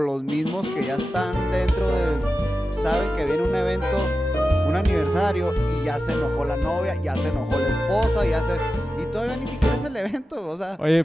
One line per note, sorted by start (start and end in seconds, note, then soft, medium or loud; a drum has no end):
0.28 snare medium
0.45 snare medium
0.63 1.13 G4 medium
0.63 snare medium
0.81 snare medium
0.98 snare medium
1.16 1.69 A4 medium
1.16 mid tom medium
1.33 2.17 A#1 medium
1.33 1.70 A#3 medium
1.33 1.57 D4 medium
1.33 1.71 D4 soft
1.33 1.71 A4 soft
1.33 1.57 A#4 medium
1.33 1.57 C5 medium
1.33 1.72 C5 medium
1.33 1.57 A5 medium
1.33 kick soft
1.33 open hi-hat soft
1.68 2.19 A#4 medium
1.68 kick medium
1.68 ride medium
1.86 2.40 D3 medium
1.86 2.23 A#3 soft
1.86 2.39 A#3 medium
1.86 2.40 C4 medium
1.86 2.10 D4 medium
1.86 2.24 D4 medium
1.86 2.40 A4 medium
1.86 2.24 A4 medium
1.86 2.10 A#4 medium
1.86 2.10 C5 medium
1.86 2.25 C5 medium
1.86 2.10 F5 medium
2.21 2.38 F#1 medium
2.21 2.72 D5 medium
2.21 open hi-hat soft
2.39 3.23 G1 medium
2.39 2.76 G3 soft
2.39 2.77 D#4 soft
2.39 2.77 F4 soft
2.39 2.78 B4 soft
2.39 kick soft
2.39 open hi-hat soft
2.77 3.29 A4 medium
2.91 3.29 G3 medium
2.91 3.30 D#4 medium
2.91 3.16 F4 medium
2.91 3.30 F4 medium
2.91 3.15 B4 medium
2.91 3.30 B4 medium
2.91 3.16 D#5 medium
2.91 3.16 F5 medium
2.91 snare medium
2.91 closed hi-hat soft
3.26 3.77 A#4 medium
3.26 muted upright bass stroke soft
3.26 open hi-hat soft
3.44 4.47 C2 medium
3.44 3.82 C3 soft
3.44 3.83 A#3 soft
3.44 3.83 D#4 soft
3.44 kick soft
3.44 open hi-hat soft
3.48 3.84 G4 medium
3.80 3.92 D#4 medium
3.80 3.92 A#4 medium
3.80 3.92 C5 medium
3.80 4.30 C5 medium
3.80 3.92 G5 medium
3.97 4.35 C3 medium
3.97 4.35 A#3 medium
3.97 4.35 D#4 medium
3.97 4.36 G4 medium
3.97 snare medium
3.97 closed hi-hat soft
4.32 5.01 D#3 medium
4.32 5.01 A3 medium
4.32 5.01 C#4 medium
4.32 5.01 F4 medium
4.32 4.83 D#5 loud
4.32 open hi-hat soft
4.50 5.53 F2 medium
4.50 4.87 F3 soft
4.50 4.88 C#4 soft
4.50 4.89 D#4 soft
4.50 4.89 A4 soft
4.50 kick soft
4.50 open hi-hat soft
4.85 kick medium
4.85 ride medium
4.90 5.41 G#4 medium
5.03 5.41 F3 medium
5.03 5.41 C#4 medium
5.03 5.42 D#4 medium
5.03 5.42 A4 medium
5.42 5.93 A4 medium
5.56 6.58 A#1 medium
5.56 5.94 A#3 soft
5.56 5.95 D4 soft
5.56 5.95 A4 soft
5.56 kick soft
5.56 open hi-hat soft
5.60 5.96 C5 soft
5.95 6.46 A#4 medium
6.09 6.46 A#3 medium
6.09 6.47 D4 medium
6.09 6.47 A4 medium
6.09 6.48 C5 medium
6.09 snare medium
6.09 closed hi-hat soft
6.48 6.96 C5 medium
6.62 7.29 F2 medium
6.62 6.99 A#3 soft
6.62 7.00 D4 soft
6.62 7.00 A4 soft
6.62 7.01 C5 soft
6.62 kick soft
6.62 open hi-hat soft
7.15 7.52 A#3 medium
7.15 7.53 D4 medium
7.15 7.53 A4 medium
7.15 7.54 C5 medium
7.15 snare medium
7.15 closed hi-hat soft
7.33 7.50 A2 medium
7.50 7.67 F2 medium
7.50 7.67 D3 medium
7.50 7.67 A#3 medium
7.50 7.67 C4 medium
7.50 7.67 A4 medium
7.50 8.00 C5 loud
7.50 snare soft
7.50 open hi-hat soft
7.68 8.17 A#1 medium
7.68 8.05 A#3 soft
7.68 8.49 D4 medium
7.68 8.05 D4 soft
7.68 8.06 A4 soft
7.68 8.49 A#4 medium
7.68 8.49 C5 medium
7.68 8.07 C5 soft
7.68 8.49 A5 medium
7.68 kick soft
7.68 open hi-hat soft
8.02 8.57 A#4 loud
8.02 kick medium
8.02 ride medium
8.20 8.70 A1 medium
8.20 8.58 A#3 soft
8.20 8.58 D4 medium
8.20 8.59 A4 medium
8.20 8.59 C5 medium
8.56 8.68 D4 medium
8.56 8.75 A4 medium
8.56 8.68 A#4 medium
8.56 8.68 C5 medium
8.56 8.68 A5 medium
8.72 9.58 F1 medium
8.72 9.10 A#3 soft
8.72 9.11 D4 soft
8.72 9.11 A4 soft
8.72 9.12 C5 soft
8.72 kick soft
8.72 open hi-hat soft
8.76 9.28 A#4 medium
9.27 9.61 A#3 medium
9.27 9.62 D4 medium
9.27 9.63 A4 medium
9.27 9.64 C5 medium
9.27 snare soft
9.45 snare medium
9.62 9.79 A#1 medium
9.62 9.78 D3 medium
9.62 9.76 A#3 medium
9.62 9.79 A#3 medium
9.62 9.79 C4 medium
9.62 9.74 D4 medium
9.62 9.77 D4 medium
9.62 9.79 A4 medium
9.62 9.77 A4 medium
9.62 9.74 A#4 medium
9.62 9.74 C5 medium
9.62 9.78 C5 medium
9.62 9.74 A5 medium
9.62 kick medium
9.62 snare medium
9.62 crash medium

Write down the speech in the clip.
los mismos que ya están dentro de, saben que viene un evento, un aniversario y ya se enojó la novia, ya se enojó la esposa, ya se... Y todavía ni siquiera es el evento, o sea... Oye,